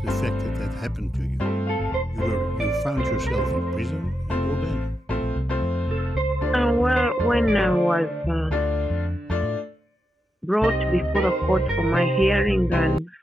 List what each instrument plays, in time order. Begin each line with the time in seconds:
0.06 fingered electric bass G1, upright piano G2 A3 C4 F4 C5
0.46 fingered electric bass A1
0.87 fingered electric bass A1
1.00 fingered electric bass A#1
1.14 fingered electric bass C2
1.40 fingered electric bass G2, upright piano G3 C4 F4 C5
1.45 upright piano A3
1.67 clean electric guitar A4, upright piano F5
1.79 fingered electric bass G1
1.92 fingered electric bass E1, clean electric guitar C5, upright piano A5
2.17 fingered electric bass F1, upright piano A3 C4 F4 C5
2.22 clean electric guitar C5
2.58 fingered electric bass A1, clean electric guitar D5
2.96 fingered electric bass C2, upright piano A3 C4 F4 C5, clean electric guitar C5
3.11 fingered electric bass A1
3.24 fingered electric bass C2, clean electric guitar C5
3.37 upright piano G#3 C4 F4 C5
3.43 upright piano A3
3.51 fingered electric bass F2
4.03 fingered electric bass F1
4.30 fingered electric bass F1, upright piano A3 C4 F4 C5
4.70 fingered electric bass A1
5.09 fingered electric bass A1, upright piano A3 C4 F4 C5
5.22 fingered electric bass A#1
5.36 fingered electric bass C2
5.49 upright piano A3 C4 F4 C5
5.62 fingered electric bass F2
5.87 fingered electric bass F1, clean electric guitar A4
6.15 fingered electric bass C#2, clean electric guitar C5
6.41 fingered electric bass D2, upright piano D3 A3 D4 F4 D5
6.80 fingered electric bass D#2
6.96 clean electric guitar C5
7.19 fingered electric bass F2, upright piano A3 D4 F4 D5
7.33 fingered electric bass D2
7.46 fingered electric bass A1, clean electric guitar D5
7.58 upright piano A3 D4 F4 C5
7.72 fingered electric bass D3
8.24 fingered electric bass D2
8.50 fingered electric bass D2, upright piano D3 A3 D4 F4 D5
8.90 fingered electric bass F2
9.30 fingered electric bass F2, upright piano A3 D4 F4 D5
9.43 fingered electric bass A2
10.61 fingered electric bass C2, upright piano C3 D#4 G4 C5, clean electric guitar D#5
11.02 fingered electric bass D2
11.15 upright piano D#4 G4 A4, clean electric guitar C5
11.22 upright piano A#4
11.42 fingered electric bass D#2
11.55 fingered electric bass C2
11.68 fingered electric bass G1, clean electric guitar A#4
11.93 fingered electric bass C3, upright piano D#4 G4 C5, clean electric guitar C5
12.20 fingered electric bass C2
12.47 fingered electric bass B1
12.72 fingered electric bass C2, upright piano C3 D#4 G4 C5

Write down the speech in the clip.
the fact that that happened to you? You were you found yourself in prison, and what then? Uh, well, when I was uh, brought before the court for my hearing and